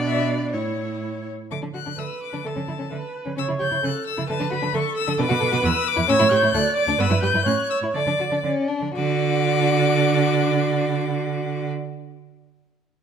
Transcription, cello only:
Already playing: B2
0.53 A2
1.51 D3
1.63 D3
1.74 D3
1.87 D3
1.98 D3
2.33 D3
2.44 D3
2.57 D3
2.68 D3
2.80 D3
2.91 D3
3.26 D3
3.38 C#3
3.49 C#3
3.61 C#3
3.72 C#3
3.84 C#3
4.18 C#3
4.30 D3
4.41 D3
4.52 D3
4.63 D3
4.74 D3
5.08 D3
5.19 B2
5.30 B2
5.42 B2
5.53 B2
5.64 E2
5.98 E2
6.09 A2
6.21 A2
6.31 A2
6.43 A2
6.54 D2
6.88 D2
6.99 G2
7.10 G2
7.22 G2
7.33 G2
7.45 A2
7.81 A2
7.94 D3
8.07 D3
8.19 D3
8.31 D3
8.43 D3
8.82 D3
8.94 D3

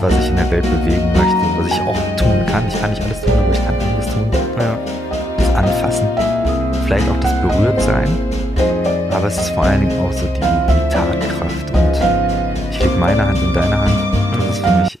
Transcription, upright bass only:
0.09 B1
1.15 F#2
2.20 F1
3.26 A#1
4.32 D#2
5.38 A#1
5.66 A#1
6.45 C2
7.51 G#1
7.78 G#1
8.56 F2
9.62 C2
9.88 C2
10.68 D2
11.74 C#2
12.01 G#1
12.80 C2
13.86 G2
14.13 G2

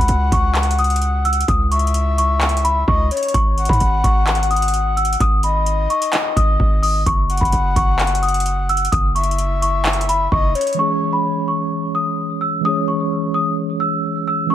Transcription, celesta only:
Already playing: B5
0.33 C#6
0.79 D#6
1.25 E6
1.49 D#6
1.71 C#6
2.18 C#6
2.64 B5
2.88 C#6
3.34 C#6
3.69 B5
4.04 C#6
4.51 D#6
4.97 E6
5.21 D#6
5.44 B5
5.90 C#6
6.37 D#6
6.83 D#6
7.07 C#6
7.41 B5
7.76 C#6
8.22 D#6
8.69 E6
8.92 D#6
9.15 C#6
9.62 C#6
10.09 B5
10.32 C#6
10.79 C#6
11.13 B5
11.48 C#6
11.95 D#6
12.41 E6
12.65 D#6
12.88 C#6
13.34 D#6
13.80 E6
14.28 E6
14.50 C#6

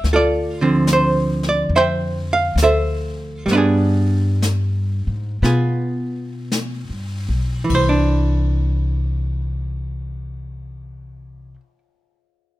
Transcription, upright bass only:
0.04 D2
1.69 F2
2.56 D2
3.46 G2
5.07 G#2
5.42 B2
6.89 G2
7.29 B1
7.69 C2

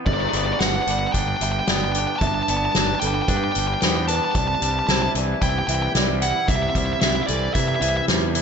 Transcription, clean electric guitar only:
0.06 G2
0.34 B3
0.60 D4
0.88 G3
1.14 D4
1.42 G3
1.68 B3
1.95 D4
2.22 G2
2.48 B3
2.75 D4
3.02 G3
3.29 D4
3.56 G3
3.83 B3
4.09 D4
4.36 C3
4.62 G3
4.89 E4
5.15 E3
5.42 E4
5.68 E3
5.95 G3
6.22 E4
6.49 C3
6.76 G3
7.02 E4
7.29 E3
7.55 E4
7.82 E3
8.08 G3
8.35 E4

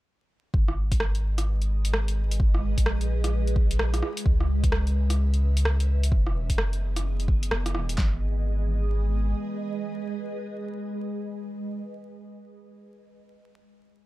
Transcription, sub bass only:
0.54 G#1
2.78 A#1
4.25 C#2
6.12 E1
6.50 F#1
7.51 F#1
7.75 E1
7.98 G#1

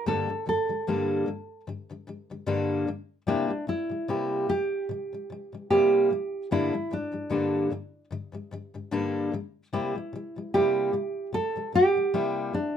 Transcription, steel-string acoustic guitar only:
0.06 G2 D3 G3 A#3 D4 A4
0.28 G2 D3 G3
0.46 G2 D3 G3
0.68 G2 D3 G3
0.87 G2 D3 G3 A#3 D4 A4
1.26 G2 D3 G3
1.67 G2 D3 G3
1.90 G2 D3 G3
2.07 G2 D3 G3
2.30 G2 D3 G3
2.46 G2 D3 G3 A#3 D4 A4
2.87 G2 D3 G3
3.27 C3 G3 A#3 E4 G4
3.48 C3 G3
3.67 C3 G3
3.90 C3 G3
4.08 C3 G3 A#3 E4 G4
4.49 C3 G3
4.89 C3 G3
5.13 C3 G3
5.30 C3 G3
5.53 C3 G3
5.71 C3 G3 A#3 E4 G4
6.10 C3 G3
6.51 G2 D3 G3 A#3 D4 A4
6.73 G2 D3 G3
6.91 G2 D3 G3
7.12 G2 D3 G3
7.30 G2 D3 G3 A#3 D4 A4
7.70 G2 D3 G3
8.11 G2 D3 G3
8.32 G2 D3 G3
8.51 G2 D3 G3
8.74 G2 D3 G3
8.91 G2 D3 G3 A#3 D4 A4
9.32 G2 D3 G3
9.73 C3 G3 A#3 E4 G4
9.96 C3 G3
10.13 C3 G3
10.36 C3 G3
10.54 C3 G3 A#3 E4 G4
10.93 C3 G3
11.33 C3 G3
11.56 C3 G3
11.72 C3 G3
11.95 C3 G3
12.14 C3 G3 A#3 E4 G4
12.53 C3 G3

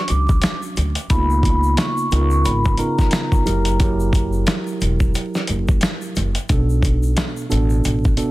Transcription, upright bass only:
0.10 C#2
0.77 D2
1.11 C#2
2.12 C#2
2.46 G#1
3.47 F#1
4.82 E1
5.49 F#1
6.17 F#1
6.50 B1
7.52 A1
7.85 A1

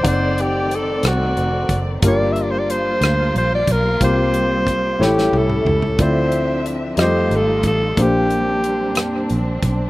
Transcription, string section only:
Already playing: D5
0.05 D#3 A3 C4
2.01 F3 G3 A#3 F4
4.01 C4
4.99 A3 C#4 E4
5.97 F3 C4 D4 E5
6.98 G3 A3 D#4 F4
7.97 G3 A#3 C4 D4

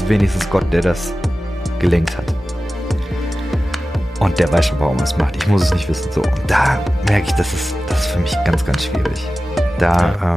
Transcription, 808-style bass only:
Already playing: D#1
0.20 D#1
0.61 D#1
1.24 A#1
1.66 A#1
1.87 A#1
2.28 A#1
2.91 A#1
3.11 A#1
3.53 D2
3.95 A#1
4.57 C2
4.99 C2
5.20 C2
5.61 C2
6.24 C2
6.45 C2
6.87 C2
7.28 C2
7.91 C2
8.32 C2
8.53 C2
8.95 C2
9.57 C2
9.78 C2

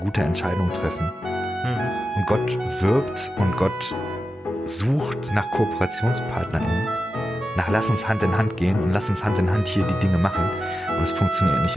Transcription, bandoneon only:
0.44 B4
0.70 C#5
0.97 E5
1.25 F#5
1.79 G#5
2.33 G#5
2.59 F#5
2.87 D#5
3.14 F#5
3.40 B4
5.28 G#5
5.81 F#5
6.34 E5
6.59 A5
6.87 E5
7.13 D#5
7.41 C#5
9.01 A4
9.28 B4
9.54 D#5
10.33 E5
10.61 F#5
10.82 F#5
10.87 E5

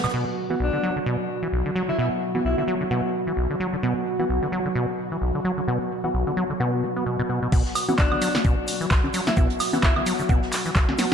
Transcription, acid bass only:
0.04 B2
0.14 B2
0.50 E3
0.60 B1
0.73 D3
0.83 F#3
0.96 D3
1.06 B2
1.43 E3
1.52 B1
1.66 D3
1.76 F#3
1.89 D3
1.99 B2
2.35 E3
2.45 B1
2.58 D3
2.68 F#3
2.81 D3
2.91 B2
3.27 E3
3.37 B1
3.50 D3
3.60 F#3
3.73 D3
3.83 B2
4.19 E3
4.29 B1
4.42 D3
4.52 F#3
4.65 D3
4.75 B2
5.12 E3
5.22 B1
5.35 D3
5.45 F#3
5.58 D3
5.68 B2
6.04 E3
6.14 B1
6.27 D3
6.37 F#3
6.50 D3
6.60 B2
6.83 B3
6.96 B3
7.06 B2
7.19 B2
7.29 B2
7.42 B2
7.52 B2
7.89 E3
7.99 B1
8.12 D3
8.22 F#3
8.35 D3
8.45 B2
8.81 E3
8.91 B1
9.04 D3
9.14 F#3
9.27 D3
9.37 B2
9.73 E3
9.83 B1
9.96 D3
10.06 F#3
10.20 D3
10.29 B2
10.66 E3
10.76 B1
10.89 D3
10.99 F#3

